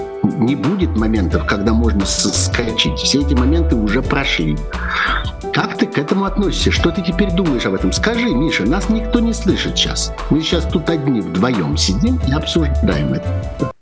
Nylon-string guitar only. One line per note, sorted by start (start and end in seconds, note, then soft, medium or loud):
0.00 0.94 G4 medium
1.33 1.97 E5 loud
2.01 2.69 D5 loud
2.69 4.01 B4 loud
4.06 5.37 A4 loud
5.43 6.40 G4 medium
6.79 7.47 E5 loud
7.47 8.11 D5 loud
8.15 9.47 B4 loud
9.51 10.87 A4 medium
10.87 11.85 G4 medium
12.24 12.91 E5 loud
12.92 13.56 D5 loud
13.59 13.71 C5 loud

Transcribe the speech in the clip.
не будет моментов, когда можно соскочить. Все эти моменты уже прошли. Как ты к этому относишься? Что ты теперь думаешь об этом? Скажи, Миша, нас никто не слышит сейчас. Мы сейчас тут одни вдвоем сидим и обсуждаем это.